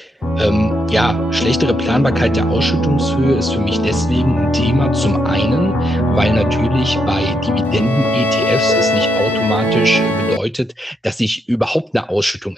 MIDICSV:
0, 0, Header, 1, 5, 480
1, 0, Start_track
1, 0, Key_signature, 3, "major"
1, 0, Tempo, 944882
1, 116, Time_signature, 4, 2, 24, 8
1, 1073, Tempo, 909091
1, 2993, Tempo, 981997
1, 4433, Tempo, 928793
1, 5298, End_track
2, 0, Start_track
2, 0, Title_t, "Violin"
2, 0, Program_c, 0, 40
2, 3954, Note_on_c, 0, 76, 51
2, 4889, Note_off_c, 0, 76, 0
2, 4908, Note_on_c, 0, 73, 42
2, 5298, Note_off_c, 0, 73, 0
2, 5298, End_track
3, 0, Start_track
3, 0, Title_t, "Viola"
3, 0, Program_c, 1, 41
3, 114, Note_on_c, 1, 61, 30
3, 358, Note_on_c, 1, 64, 30
3, 365, Note_off_c, 1, 61, 0
3, 1067, Note_off_c, 1, 64, 0
3, 1071, Note_on_c, 1, 64, 29
3, 1310, Note_off_c, 1, 64, 0
3, 1312, Note_on_c, 1, 59, 31
3, 1555, Note_on_c, 1, 61, 36
3, 1563, Note_off_c, 1, 59, 0
3, 1786, Note_off_c, 1, 61, 0
3, 1789, Note_on_c, 1, 64, 31
3, 2028, Note_on_c, 1, 62, 31
3, 2036, Note_off_c, 1, 64, 0
3, 2500, Note_on_c, 1, 61, 35
3, 2508, Note_off_c, 1, 62, 0
3, 2994, Note_on_c, 1, 59, 41
3, 3002, Note_off_c, 1, 61, 0
3, 3229, Note_on_c, 1, 62, 40
3, 3236, Note_off_c, 1, 59, 0
3, 3466, Note_off_c, 1, 62, 0
3, 3473, Note_on_c, 1, 62, 39
3, 3855, Note_off_c, 1, 62, 0
3, 3963, Note_on_c, 1, 73, 38
3, 4437, Note_on_c, 1, 71, 35
3, 4445, Note_off_c, 1, 73, 0
3, 4678, Note_on_c, 1, 69, 37
3, 4686, Note_off_c, 1, 71, 0
3, 5298, Note_off_c, 1, 69, 0
3, 5298, End_track
4, 0, Start_track
4, 0, Title_t, "Grand piano"
4, 0, Program_c, 2, 0
4, 110, Note_on_c, 2, 40, 24
4, 210, Control_c, 2, 64, 127
4, 236, Note_on_c, 2, 52, 20
4, 357, Note_on_c, 2, 61, 23
4, 433, Note_off_c, 2, 52, 0
4, 477, Note_on_c, 2, 52, 22
4, 553, Note_off_c, 2, 61, 0
4, 599, Note_on_c, 2, 61, 22
4, 671, Note_off_c, 2, 52, 0
4, 717, Note_on_c, 2, 59, 19
4, 791, Note_off_c, 2, 61, 0
4, 835, Note_on_c, 2, 61, 25
4, 837, Note_off_c, 2, 59, 0
4, 949, Note_on_c, 2, 57, 22
4, 1025, Note_off_c, 2, 61, 0
4, 1050, Note_off_c, 2, 40, 0
4, 1068, Note_on_c, 2, 40, 24
4, 1143, Note_off_c, 2, 57, 0
4, 1188, Note_on_c, 2, 52, 22
4, 1308, Note_on_c, 2, 61, 25
4, 1385, Note_off_c, 2, 52, 0
4, 1428, Note_on_c, 2, 52, 24
4, 1505, Note_off_c, 2, 61, 0
4, 1545, Note_on_c, 2, 61, 26
4, 1624, Note_off_c, 2, 52, 0
4, 1666, Note_on_c, 2, 59, 22
4, 1742, Note_off_c, 2, 61, 0
4, 1791, Note_off_c, 2, 59, 0
4, 1791, Note_on_c, 2, 61, 24
4, 1911, Note_on_c, 2, 57, 26
4, 1984, Note_off_c, 2, 61, 0
4, 2010, Note_off_c, 2, 40, 0
4, 2026, Note_on_c, 2, 40, 28
4, 2031, Note_off_c, 2, 57, 0
4, 2043, Control_c, 2, 64, 0
4, 2132, Control_c, 2, 64, 127
4, 2145, Note_on_c, 2, 47, 23
4, 2261, Note_on_c, 2, 62, 30
4, 2335, Note_off_c, 2, 47, 0
4, 2376, Note_on_c, 2, 47, 27
4, 2452, Note_off_c, 2, 62, 0
4, 2496, Note_on_c, 2, 62, 30
4, 2570, Note_off_c, 2, 47, 0
4, 2614, Note_on_c, 2, 61, 26
4, 2693, Note_off_c, 2, 62, 0
4, 2734, Note_on_c, 2, 62, 31
4, 2741, Note_off_c, 2, 61, 0
4, 2863, Note_on_c, 2, 59, 28
4, 2939, Note_off_c, 2, 62, 0
4, 2970, Note_off_c, 2, 40, 0
4, 2991, Note_on_c, 2, 40, 32
4, 3062, Note_off_c, 2, 59, 0
4, 3110, Note_on_c, 2, 47, 29
4, 3225, Note_on_c, 2, 62, 30
4, 3299, Note_off_c, 2, 47, 0
4, 3338, Note_on_c, 2, 47, 29
4, 3417, Note_off_c, 2, 62, 0
4, 3461, Note_on_c, 2, 62, 30
4, 3535, Note_off_c, 2, 47, 0
4, 3583, Note_on_c, 2, 61, 26
4, 3661, Note_off_c, 2, 62, 0
4, 3706, Note_on_c, 2, 62, 28
4, 3712, Note_off_c, 2, 61, 0
4, 3837, Note_on_c, 2, 59, 25
4, 3910, Note_off_c, 2, 62, 0
4, 3941, Note_off_c, 2, 40, 0
4, 3960, Note_off_c, 2, 59, 0
4, 3961, Note_on_c, 2, 45, 25
4, 3971, Control_c, 2, 64, 0
4, 4059, Control_c, 2, 64, 127
4, 4115, Note_on_c, 2, 61, 24
4, 4279, Note_on_c, 2, 57, 23
4, 4371, Note_off_c, 2, 61, 0
4, 4431, Note_on_c, 2, 69, 28
4, 4532, Note_off_c, 2, 57, 0
4, 4595, Note_on_c, 2, 61, 23
4, 4689, Note_off_c, 2, 69, 0
4, 4756, Note_on_c, 2, 57, 27
4, 4849, Note_off_c, 2, 61, 0
4, 4893, Note_off_c, 2, 45, 0
4, 4918, Note_on_c, 2, 52, 24
4, 5012, Note_off_c, 2, 57, 0
4, 5078, Note_on_c, 2, 61, 26
4, 5174, Note_off_c, 2, 52, 0
4, 5245, Note_on_c, 2, 57, 24
4, 5298, Note_off_c, 2, 57, 0
4, 5298, Note_off_c, 2, 61, 0
4, 5298, End_track
5, 0, Start_track
5, 0, Title_t, "Cello"
5, 0, Program_c, 3, 42
5, 3966, Note_on_c, 3, 57, 32
5, 5298, Note_off_c, 3, 57, 0
5, 5298, End_track
0, 0, End_of_file